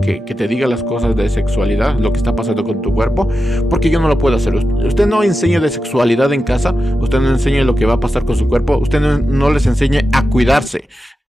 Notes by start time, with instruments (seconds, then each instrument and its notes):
Already playing: ambient pad A#3 F4 A4 D5 G5
0.00 analog synth bass G2
1.02 analog synth bass G1
2.87 analog synth bass G1
3.22 analog synth bass G1
3.75 analog synth bass G1
5.46 analog synth bass G2
6.48 analog synth bass G1
7.99 analog synth bass D1
8.33 analog synth bass C2
8.52 analog synth bass F1
8.67 analog synth bass G1, ambient pad A3
9.08 ambient pad G4
9.17 analog synth bass G1, ambient pad G5
9.27 ambient pad E4